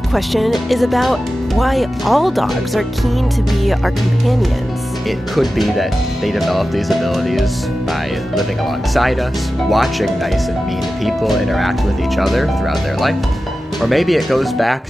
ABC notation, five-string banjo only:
X:1
M:3/4
L:1/16
Q:1/4=123
K:Em
V:1 name="Five-string banjo"
a4 b4 z a3 | f4 z4 [FB]2 [FA]2 | E12 | z8 z2 f2 |
f4 e4 e4 | ^d2 B4 c2 d2 g2 | a4 z2 f4 e2 | e2 f4 e2 ^d2 g2 |
a4 z2 g4 a2 | b2 b8 f2 |]